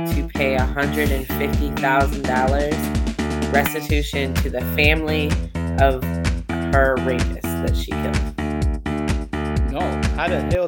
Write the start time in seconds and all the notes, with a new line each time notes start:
Already playing: E3
0.12 kick, snare, closed hi-hat
0.35 D2, snare, open hi-hat
0.59 kick, snare, closed hi-hat
0.82 D2, snare, open hi-hat
1.06 kick, snare, closed hi-hat
1.30 D2, snare, open hi-hat
1.53 kick, snare, closed hi-hat
1.77 D3, snare, open hi-hat
2.00 kick, snare, closed hi-hat, shaker
2.12 snare, shaker
2.24 D2, snare, open hi-hat, shaker
2.36 snare, shaker
2.48 kick, snare, closed hi-hat, shaker
2.59 snare, shaker
2.71 D2, snare, open hi-hat, shaker
2.83 snare, shaker
2.95 kick, snare, closed hi-hat, shaker
3.07 snare, shaker
3.19 D2, snare, open hi-hat, shaker
3.30 snare, shaker
3.42 snare, closed hi-hat, shaker
3.54 snare, shaker
3.66 D3, open hi-hat, shaker
3.78 shaker
3.89 kick, closed hi-hat, crash, shaker
4.01 shaker
4.13 E2, open hi-hat, shaker
4.25 shaker
4.37 kick, snare, clap, closed hi-hat, shaker
4.48 shaker
4.60 E2, open hi-hat, shaker
4.72 shaker
4.84 kick, closed hi-hat, shaker
4.96 shaker
5.08 E2, open hi-hat, shaker
5.20 shaker
5.31 kick, snare, clap, closed hi-hat, shaker
5.43 shaker
5.55 E2, open hi-hat, shaker
5.67 shaker
5.78 kick, closed hi-hat, shaker
5.90 shaker
6.02 E2, open hi-hat, shaker
6.14 shaker
6.26 kick, snare, clap, closed hi-hat, shaker
6.37 shaker
6.49 E2, open hi-hat, shaker
6.61 shaker
6.73 kick, closed hi-hat, shaker
6.85 shaker
6.96 E2, open hi-hat, shaker
7.09 shaker
7.20 kick, snare, clap, closed hi-hat, shaker
7.32 shaker
7.44 E2, open hi-hat, shaker
7.56 shaker
7.67 kick, closed hi-hat, shaker
7.79 shaker
7.91 D2, open hi-hat, shaker
8.03 shaker
8.14 kick, snare, clap, closed hi-hat, shaker
8.26 shaker
8.38 D2, open hi-hat, shaker
8.50 shaker
8.62 kick, closed hi-hat, shaker
8.74 shaker
8.86 D2, open hi-hat, shaker
8.97 shaker
9.09 kick, snare, clap, closed hi-hat, shaker
9.21 shaker
9.33 D2, open hi-hat, shaker
9.45 shaker
9.56 kick, closed hi-hat, shaker
9.68 shaker
9.80 D2, open hi-hat, shaker
9.92 shaker
10.04 kick, snare, clap, closed hi-hat, shaker
10.15 shaker
10.27 D2, open hi-hat, shaker
10.39 shaker
10.51 kick, closed hi-hat, shaker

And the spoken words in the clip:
to pay $150,000 restitution to the family of her rapist that she killed? no, how the hell